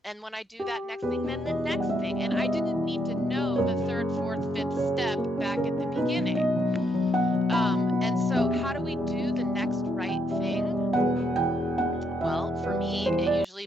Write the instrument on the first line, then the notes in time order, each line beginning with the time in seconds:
felt piano
0.59 G4
1.02 E2 G4 B4
1.24 B2
1.46 E3 D#5
1.69 G3
1.80 F#5
1.89 B2 E5
2.10 G3
2.32 B2 D#5
2.37 E5
2.46 D#5
2.53 E4
2.74 E3
2.95 G3
3.16 B2
3.37 G3
3.56 F#2 A#4 C#5
3.77 C#3
3.97 A#3
4.17 C#4
4.38 C#3
4.58 C#4
4.77 C#3 C#5
4.98 F#4
5.18 A#3
5.37 C#4
5.57 C#3 A#4
5.78 C#4
5.96 B2 D#4 B4
6.17 F#3
6.35 B2 D#5
6.56 F#3
6.76 B2
6.94 F#3
7.14 B2 F#5
7.33 F#3
7.53 B2 B5
7.72 F#3
7.93 B2
8.13 F#3
8.34 E2 G4 E5
8.56 B2
8.77 E3
8.98 G3
9.20 B2
9.41 G3
9.64 B2
9.86 E4
10.08 E3 G5
10.31 G3 E5
10.51 B2 D#5
10.74 G3
10.93 E1 E2 B4 F#5
11.36 E3 G5
11.78 B2 F#5
12.21 E3 E5
12.64 G3 B4
13.06 E3 C5
13.27 D5